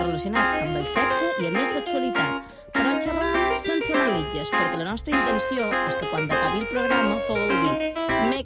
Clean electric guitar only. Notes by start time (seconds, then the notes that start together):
0.35 C4 F4 G#4
0.95 C4 F4 G#4
1.55 C4 F4 G#4
2.15 C#4 F4 A#4
2.75 C#4 F4 A#4
3.34 C4 E4 G4
3.94 C4 E4 G4
4.52 C4 F4 G#4
5.12 C4 F4 G#4
5.71 C4 F4 G#4
6.31 C4 F4 G#4
6.90 C#4 F4 A#4
7.49 C#4 F4 C5
8.09 C4 E4 G4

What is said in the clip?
relacionat amb el sexe i amb la sexualitat, però xerram sense anar mitges, perquè la nostra intenció és que quan acabi el programa pugueu dir m'he